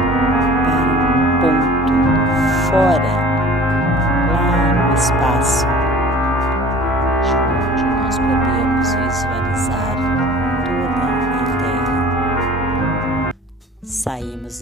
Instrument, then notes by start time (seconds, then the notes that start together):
pipe organ
Already playing: F1 F2 A#4
0.09 B3
0.31 A#3 G#4
0.53 B3
0.76 F4
0.96 B3
1.18 F1 F2
1.40 C4
1.61 F4
1.82 C4
2.05 G#1 G#2 C5
2.27 C4
2.49 F4
2.71 C4
2.93 A#3
3.15 C4
3.38 F4
3.61 C4
3.83 A#1 A#2
4.05 C#4
4.28 F4
4.51 C#4 A#4
4.75 C2 C3 G#4
4.98 F4
5.21 C4
5.44 F4
5.66 D#4 G4
5.89 F4
6.11 C4
6.34 F4
6.57 C2 C3
6.81 E4
7.05 G3 G4
7.27 E4
7.49 F1 F2 G#4
7.71 C4
7.94 G#3
8.17 C4
8.39 A#3 C5
8.62 C4
8.83 G#3
9.07 C4
9.30 F4
9.52 C4
9.74 G#3
9.96 C4
10.18 F1 F2 A#4
10.39 B3
10.62 F4
10.84 B3
11.06 A#3 G#4
11.29 B3
11.50 F4
11.71 B3
11.93 F1 F2
12.15 C4
12.36 F4 A#4
12.58 C4
12.80 G#1 G#2 C5
13.02 C4
13.25 F4